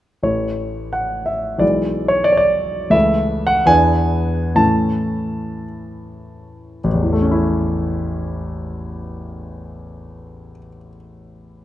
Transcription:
grand piano
0.23 A1 E3 A3 E4 C#5
0.93 F#5
1.26 E5
1.58 B1 E3 G#3 E4 D5
2.08 C#5
2.24 D5
2.32 C#5
2.37 D5
2.90 C#2 E3 A3 E4 E5
3.47 F#5
3.66 E2 E3 B3 D4 G#5
4.55 A2 E3 A3 C#4 A5
6.84 A1
6.94 E2
7.03 E3
7.13 A3
7.22 C#4
7.31 E4

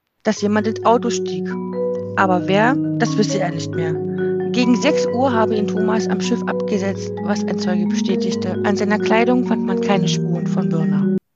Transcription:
marimba
0.37 G#2
0.60 F#4
0.83 F#3
1.06 F#4
1.28 F#3
1.51 B3
1.73 B4
1.95 G#2
2.18 D#4
2.40 D#3
2.62 D#4
2.84 D#3
3.07 C#4
3.29 C#5
3.51 G#2
3.73 F#4
3.95 F#3
4.18 F#4
4.40 F#3
4.63 B3
4.86 B4
5.08 G#2
5.32 F#4
5.54 F#3
5.77 F#4
6.00 F#3
6.24 B3
6.48 B4
6.72 G#2
6.95 G#4
7.17 G#3
7.40 G#4
7.63 G#3
7.86 A#3
8.09 A#4
8.32 G#2
8.54 F#4
8.77 F#3
9.00 F#4
9.22 F#3
9.46 A#3
9.68 A#4
9.91 E3
10.13 G4
10.35 G3
10.58 G4
10.80 G3
11.02 F#4

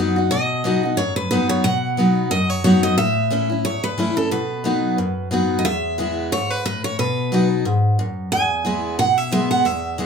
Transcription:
steel-string acoustic guitar
Already playing: F#2 F#3
0.00 B3 D#4 F#4
0.16 D#4 F#4
0.31 B2 D#5
0.64 F#3 B3 D#4 F#4
0.83 D#4 F#4
0.97 F#2 C#5
1.16 B4
1.31 F#3 B3 D#4 F#4 B4
1.49 C#5
1.64 B2 F#5
1.97 F#3 B3 D#4 F#4
2.31 F#2 D#5
2.50 C#5
2.64 F#3 B3 D#4 F#4 C#5
2.83 D#5
2.98 A2 E5
3.30 E3 A3 C#4 E4
3.50 C#4 E4
3.65 E2 C#5
3.84 B4
3.98 E3 A3 C#4 E4
4.16 C#4 E4 A4
4.31 B2 B4
4.64 F#3 B3 D#4 F#4
4.98 F#2
5.31 F#3 B3 D#4 F#4
5.59 D#5
5.65 E2 E5
5.98 E3 G#3 B3 E4
6.32 G#2 C#5
6.50 B4
6.65 A2 B4
6.84 C#5
6.99 B2 B4
7.32 F#3 B3 D#4 F#4
7.65 G#2
7.99 F#2
8.32 E2 G#5
8.65 E3 G#3 B3 E4
8.99 B2 F#5
9.18 E5
9.31 E3 G#3 B3 E4 E5
9.51 F#5
9.65 E2 E5
9.98 E3 G#3 B3 E4

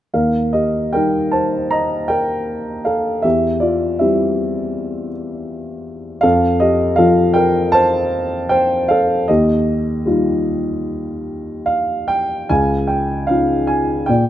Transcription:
grand piano
0.13 D#2 A#4 F5
0.53 G4 D#5
0.93 G3 A#3 D#4 A#4 G5
1.31 C5 A5
1.71 D#5 A#5
2.08 A#4 G5
2.85 A4 F5
3.22 E2 G4 E5
3.60 F4 D5
3.99 G3 C4 E4 G4 E5
6.21 F2 A4 F5
6.60 G4 D#5
6.96 F3 C4 F4 A4 F5
7.34 A#4 G5
7.72 C5 A5
8.49 C5 G5
8.88 A4 F5
9.28 D#2 G4 D#5
10.06 G3 D#4 F4
11.66 F5
12.08 G5
12.49 C#2 F5 G#5
12.87 G5
13.27 C#4 D#4 F5
13.31 F4
13.67 G#5
14.06 A#2 D5 G5

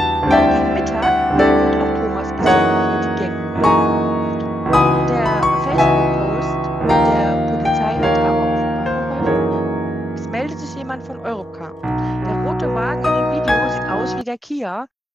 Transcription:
grand piano
Already playing: E2 G3 B3 D4 F#4 G4 B4 E5 F#5 G5 A5 B5
0.23 D2 G3
0.27 C4 D4 E4 G5
0.32 D5 E5
1.02 F#5
1.30 D2 G3
1.35 C4 D4 E4 D5
1.39 G4 A4
2.39 F#2 E3 A#3
2.44 D#4 G#4 C#5 D#5 F#5
3.55 F#2 E3
3.60 A#3 D#4 G#4 C#6
3.65 G#5 A#5
4.65 C#2 E3 B3
4.70 D#4 F#4 D#6
4.74 G#5 B5
5.26 B5
5.43 C#6
5.71 C#2 E3 B3
5.77 D#4 F#4 D#5 E5 G#5
6.81 D#2 F3 A#3
6.87 D#4 G4 F5 G5 A#5
7.65 G5
7.95 D#2 F3
7.99 A#3 D#4 G4 F5
8.04 A#4 C#5
8.86 C5
9.19 F#2 E3 A#3
9.25 D#4 G#4 A#4 C#5
11.83 B1
12.22 F#3
12.62 B3
13.04 D#4 D#5 D#6
13.48 B3 G#5 G#6
13.90 F#3

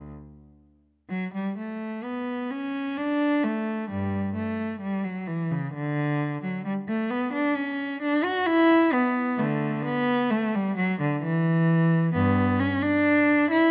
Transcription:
cello
1.09 F#3
1.34 G3
1.58 A3
2.04 B3
2.51 C#4
2.97 D4
3.44 A3
3.90 G2 G3
4.35 A3
4.81 G3
5.04 F#3
5.27 E3
5.51 C#3
5.74 D3
6.43 F#3
6.65 G3
6.88 A3
7.10 B3
7.33 D4
7.56 C#4
8.02 D4
8.24 F#4
8.46 E4
8.93 B3
9.39 D3 A3
9.85 B3
10.31 A3
10.55 G3
10.76 F#3
11.01 D3
11.23 E3
12.14 G2 B3
12.60 C#4
12.83 D4
13.51 E4

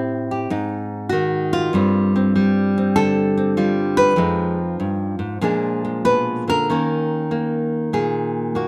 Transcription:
nylon-string guitar
Already playing: A2 C4 E4 G4
0.31 G4
0.50 G#2 D#4
1.09 D#3 F#4
1.53 F4
1.73 G2 G3 C4
2.16 C4
2.36 G3
2.78 C4
2.96 D3 A4
3.38 C4
3.57 G3 F4
3.97 B4
4.16 F2 F3 G#3 D#4
4.80 G2
5.19 G#2
5.41 A#2 F3 G#3 D4 G#4
5.85 G#3
6.05 B2 B4
6.48 D3 A#4
6.70 D#3 A#3 C#4
7.31 A#3
7.93 A#2 G#4
8.55 A#3 F#4

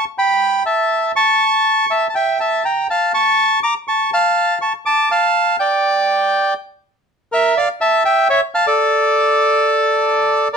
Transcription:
bandoneon
0.18 G5 B5
0.66 E5 A5
1.16 A5 C#6
1.91 E5 A5
2.09 A5
2.15 E5 G5
2.40 E5 A5
2.65 G5 A#5
2.90 F5 A5
3.14 A5 C#6
3.63 A#5 D6
3.88 A5 C#6
4.13 F5 A5
4.62 A5 C#6
4.86 A5 D6
5.11 F5 A5
5.59 D5 G5
7.32 A#4 E5
7.57 D5 F5
7.81 E5 A5
8.05 E5 G5
8.30 C#5 E5
8.55 F5 A5
8.67 A4 D5
10.53 A#4 D5

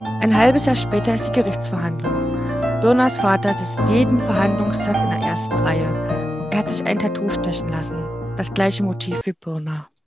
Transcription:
grand piano
Already playing: C4 D#4
0.05 A2 A5
0.34 A#1 A#2 A#3 D4 G5
0.63 A#2
0.77 F5
0.92 A#2 D#5
1.20 A#2 D5
1.49 A#2
1.77 A#2
2.04 A#1 A#2 C4 E4 C5
2.34 A#2
2.49 D5
2.62 A#2 E5
2.91 A#2
3.06 F5
3.19 A#2 G5
3.48 A#2 A5
3.77 A1 A2 C4 D#4 C5
4.06 A2
4.20 D5
4.35 A2 D#5
4.65 A2
4.80 F5
4.94 A2 G5
5.22 A2 A5
5.51 A#1 A#2 A#3 D4 C5
5.81 A#2
5.95 D5
6.09 D#3 A#3 D#4 D#5
6.40 D#3
6.52 F5
6.66 F3 A3 C4 D#5
6.96 F3 C5
7.28 A#1 A#2 A#3 D4 C5
7.60 A#2
7.90 A#2 A#4
8.21 A#2
8.51 A#2
8.82 A#2
9.11 A#2 A#4

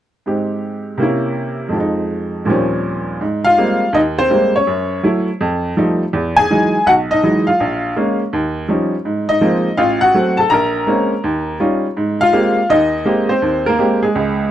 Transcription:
upright piano
0.26 G#2 G#3 C4 G4
0.98 C3 A#3 C#4
1.03 E4
1.69 F2 F3
1.76 G#3 D#4
2.45 D#2 A#2 F3 G3 C4
2.50 C#4
3.21 G#2
3.44 F4 F5
3.58 G3 G#3 A#3 C4
3.93 D#2 D#4 D#5
4.19 C4 C5
4.30 G3 G#3 A#3 C4
4.56 C#4 C#5
4.67 F#2
5.03 F#3 A3 E4
5.41 F2
5.77 F3 G3 A3 D#4
6.13 E2
6.37 G#4 G#5
6.50 E3 F#3 G#3 D#4
6.86 B1 F#4 F#5
7.11 D#4 D#5
7.23 E3 F#3 G#3 D#4
7.47 F4 F5
7.60 A#1
7.96 G#3 A#3 C#4
8.33 D#2
8.68 F3 G3 C#4 D#4
9.05 G#2
9.29 D#4 D#5
9.41 F3 G#3 A#3 C4
9.77 A1 F4 F5
10.01 F#4 F#5
10.14 F#3 A3 C4
10.37 A4 A5
10.50 A#1 A#4 A#5
10.87 G#3 A#3 C4 C#4
11.24 D#2
11.60 G3 C#4 D#4 F4
11.97 G#2
12.21 F4 F5
12.33 G#3 A#3 C4 G4
12.70 D#2 D#4 D#5
13.05 G#3 A#3 C4 G4
13.29 C4 C5
13.42 D#2
13.66 A#3 A#4
13.78 G#3 A#3 C4 G4
14.03 G#3 G#4
14.15 C#2

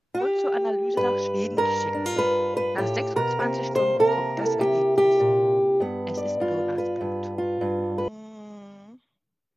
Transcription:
steel-string acoustic guitar
0.15 G4
0.97 G2 B4
1.57 G2 A#4
1.94 D4
2.06 F4
2.16 G2 B4
2.57 B4
2.78 A2 G4
3.16 B2 A#4
3.39 C3 A#3
3.76 C5
3.99 C3 A#4
4.37 E4
4.43 A4
4.59 C3 G4
4.98 G4
5.20 A#2
5.80 G2 B3
6.17 D5
6.40 G2 F4
6.78 B4
7.01 G2
7.38 F4
7.61 G2
7.98 B4

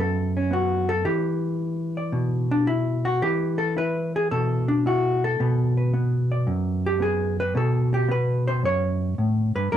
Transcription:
hollow-body jazz guitar
Already playing: F#2 B3
0.00 A4
0.37 C#4
0.51 B3 F#4
0.89 A4
1.05 E3 G4
1.97 D5
2.12 B2
2.51 D4
2.67 E4
3.05 F#4
3.22 E3 G4
3.58 A4
3.77 E4 B4
4.16 G#4
4.31 B2 A4
4.68 D4
4.86 E4 F#4
5.24 A4
5.40 B2 B3
5.77 B4
5.94 B3
6.32 D5
6.47 F#2
6.86 G4
7.00 B3 G#4
7.40 B4
7.55 B2 A4
7.94 G4
8.09 B3 B4
8.48 C5
8.63 F#2 C#5
9.18 A2
9.55 G2 B4
9.72 F#2 A#3 A#4

